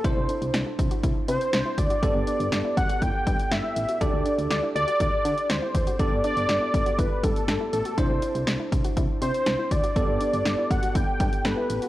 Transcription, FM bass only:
X:1
M:4/4
L:1/16
Q:1/4=121
K:G
V:1 name="FM bass" clef=bass
C,, C,, z C,, C,, z C,, z C,, z C, z C,, z D,, z | G,,, G,,, z G,,, G,,, z G,,, z G,,, z G,, z G,,, z A,,, z | D,, D,, z D,, D,, z D,, z D,, z D, z D,, z E,, z | G,,, G,,, z G,,, G,,, z G,,, z G,,, z G,, z G,,, z A,,, z |
C,, C,, z C,, C,, z C,, z C,, z C, z C,, z D,, z | G,,, G,,, z G,,, G,,, z G,,, z G,,, z G,, z G,,, z A,,, z |]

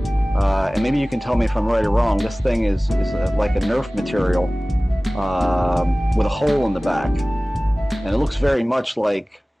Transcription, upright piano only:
X:1
M:4/4
L:1/16
Q:"Swing 16ths" 1/4=84
K:Amix
V:1 name="Upright piano"
z16 | [E,^G,B,CF]4- [E,G,B,CF] z [E,G,B,CF] [E,G,B,CF]6- [E,G,B,CF] [E,A,B,D=G]2- | [E,A,B,DG]4- [E,A,B,DG] z [E,A,B,DG] [E,A,B,DG]6- [E,A,B,DG] z2 |]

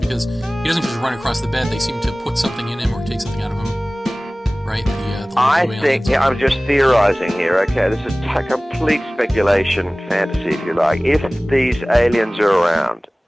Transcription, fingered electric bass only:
X:1
M:4/4
L:1/16
Q:"Swing 16ths" 1/4=74
K:Gphr
V:1 name="Fingered electric bass" clef=bass
B,,,4 z2 A,,,4 z B,,, z2 G,,,2 | G,,,4 z2 G,,,2 G,,,2 z4 G,,,2 | [K:Cdor] C,,4 z2 B,,,2 C,,2 z B,,, z2 F,,,2- | F,,,2 z4 F,,,2 A,,,2 z F,,, z4 |]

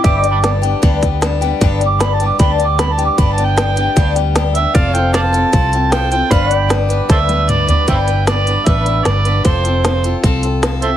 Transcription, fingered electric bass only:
X:1
M:4/4
L:1/8
Q:1/4=153
K:Gmix
V:1 name="Fingered electric bass" clef=bass
G,,,4 D,,4 | G,,,4 D,,4 | G,,,4 D,,4 | F,,,4 C,,4 |
G,,,4 D,,4 | G,,,4 A,,,2 G,,,2 | F,,,4 C,,4 |]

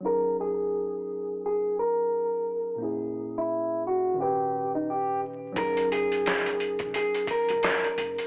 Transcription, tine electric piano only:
X:1
M:4/4
L:1/8
Q:"Swing 16ths" 1/4=87
K:F#
V:1 name="Tine electric piano"
[F,CDGA]8 | [A,,A,C=EG]4 [A,,D,C=GB]4 | [F,CDGA]8 |]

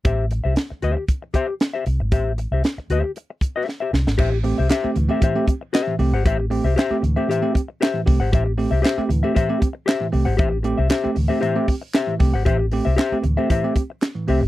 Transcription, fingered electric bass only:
X:1
M:4/4
L:1/16
Q:1/4=116
K:Am
V:1 name="Fingered electric bass" clef=bass
A,,,3 C,, z2 D,, z6 z C,, ^G,,, | A,,,3 C,, z2 D,, z6 z C,, ^G,,, | A,,,3 C,, z2 D,, z6 z C,, ^G,,, | A,,,3 C,, z2 D,, z6 z C,, ^G,,, |
A,,,3 C,, z2 D,, z6 z C,, ^G,,, | A,,,3 C,, z2 D,, z6 z C,, ^G,,, | A,,,3 C,, z2 D,, z6 z C,, ^G,,, |]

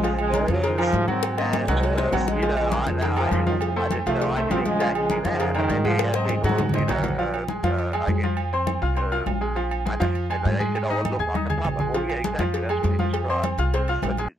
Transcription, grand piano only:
X:1
M:4/4
L:1/8
Q:1/4=202
K:Bbm
V:1 name="Grand piano"
[F,Ff]2 [A,AB]2 [A,AB] [A,AB]2 [G,Gg]- | [G,Gg] [Cce]2 [G,Gg]2 [Cce] [G,Gg]2 | [F,Ff]2 [A,AB]2 [A,AB] [A,AB]2 [F,Ff]- | [F,Ff] [=A,=Ac]2 [F,Ff]2 [A,Ac] [F,Ff]2 |
[F,Ff]2 [A,AB]2 [A,AB] [A,AB]2 [A,Ag]- | [A,Ag] [Cce]2 [G,Gg]2 [Cce] [G,Gg]2 | [F,Ff]2 [A,Aa] [F,Ff]2 [A,Aa]2 [F,Ff]- | [F,Ff] [Ccc']2 [Fff'] [Ccc'] [Fff']2 [A,Aa] |
[F,Ff]2 [A,Aa] [F,Ff]2 [A,Aa]2 [A,Aa]- | [A,Aa] [Eee']2 [Aaa'] [Eee'] [Aaa']2 [A,Aa] | [F,Ff]2 [A,Aa] [F,Ff]2 [A,Aa]2 [F,Ff]- | [F,Ff] [Ccc']2 [Fff'] [Ccc'] [Fff']2 [A,Aa] |]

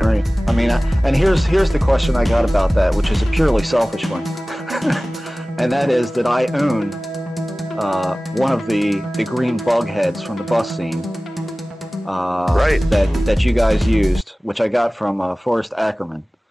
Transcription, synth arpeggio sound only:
X:1
M:4/4
L:1/16
Q:1/4=135
K:Em
V:1 name="Synth arpeggio sound" clef=bass
E, E, E, G, E, E E, E E, E, E, G, E, E E, E | E, E, E, G, E, E E, E E, E, E, G, E, E E, E | E, E, E, G, E, E E, E E, E, B, E, E, E, E, E, | E, E, E, G, E, E E, E E, E, E, G, E, E E, E |
E, E, E, G, E, E E, E E, E, E, G, E, E E, E | E, E, E, G, E, E E, E E, E, E, G, E, E E, E | E, E, E, G, E, E E, E E, E, E, G, z4 | E, E, D, E, E E, E, G, E, E, D, E, E E, E, G, |]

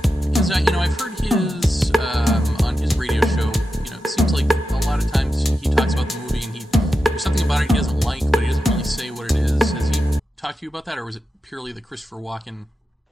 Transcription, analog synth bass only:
X:1
M:4/4
L:1/16
Q:"Swing 16ths" 1/4=94
K:none
V:1 name="Analog synth bass" clef=bass
D,,2 z D,,2 z2 D,,, z2 D,,2 z D,,2 z | D,,2 z D,,2 z2 D,,, z2 D,,2 z A,,,2 z | D,,2 z D,,2 z2 D,,, z2 D,,2 z D,,2 z | D,,2 z D,,2 z2 D,,, z2 D,,2 z D,,2 z |]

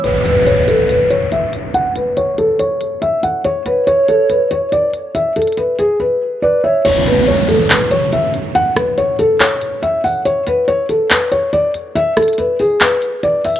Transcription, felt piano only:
X:1
M:4/4
L:1/8
Q:1/4=141
K:C#phr
V:1 name="Felt piano"
c B c A B c e z | f B c A c2 e f | c B c A B c d z | e A B G B2 d e |
c B c A B c e z | f B c A c2 e f | c B c A B c d z | e A B G B2 d e |]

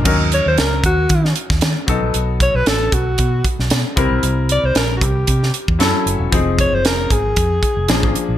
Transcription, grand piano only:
X:1
M:4/4
L:1/8
Q:"Swing 16ths" 1/4=115
K:Fphr
V:1 name="Grand piano"
[G,DEB]6- [G,DEB] [^F,=B,^D=A]- | [^F,=B,^D=A]6- [F,B,DA] [=G,C=E_B]- | [=G,C=EB]6 [_G,D_F=A]2 | [F,CEA]6 [F,B,=DA]2 |]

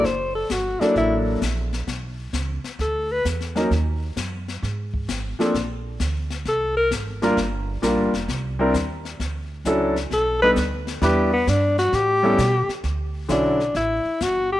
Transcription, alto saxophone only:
X:1
M:4/4
L:1/8
Q:"Swing" 1/4=131
K:D
V:1 name="Alto saxophone"
=c A F D E z3 | z4 A B z2 | z8 | z4 A _B z2 |
z8 | z4 A B z2 | G B, D F G3 z | z2 D2 E2 F G |]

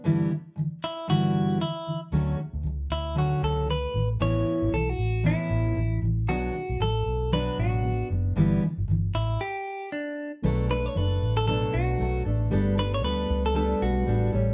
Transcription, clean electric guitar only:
X:1
M:4/4
L:1/16
Q:"Swing 16ths" 1/4=115
K:Glyd
V:1 name="Clean electric guitar"
z6 E2 F4 E3 z | z6 E2 F2 A2 B3 z | c4 A F3 E6 z2 | F4 A4 B2 F4 z2 |
z6 E2 G4 D3 z | z2 B c B3 A A2 F4 z2 | z2 B c B3 A A2 F4 z2 |]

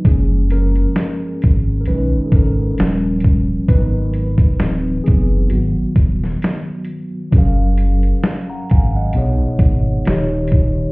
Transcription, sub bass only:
X:1
M:4/4
L:1/16
Q:"Swing 16ths" 1/4=66
K:F#
V:1 name="Sub bass" clef=bass
F,,,4 z2 G,,,2 B,,, G,,, G,,,2 D,,,4 | G,,,4 =D,,,2 F,,,2 G,,, ^D,,, D,,,2 z4 | F,,,4 z2 G,,,2 B,,, G,,, G,,,2 D,,,4 |]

